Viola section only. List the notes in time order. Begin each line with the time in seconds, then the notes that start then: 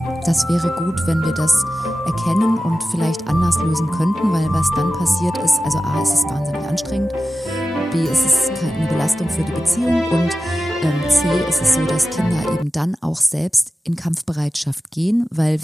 0.06 C4
0.66 C4
1.25 A3
1.84 A3
2.41 A3
2.99 A3
3.58 A3
4.17 A3
4.76 C4
5.35 C4
5.95 D4
6.54 D4
7.15 C4
7.45 E4
7.76 D4
8.35 E4 G4
8.95 E4 G4
9.53 G4
10.13 G4
10.71 F4 A4
11.30 F4 A4
11.89 F4 A4
12.46 F4 A4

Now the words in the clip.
Das wäre gut, wenn wir das erkennen und vielleicht anders lösen könnten, weil was dann passiert ist, also A, ist es wahnsinnig anstrengend, B, ist es eine Belastung für die Beziehung und ähm, C, ist es so, dass Kinder eben dann auch selbst in Kampfbereitschaft gehen, weil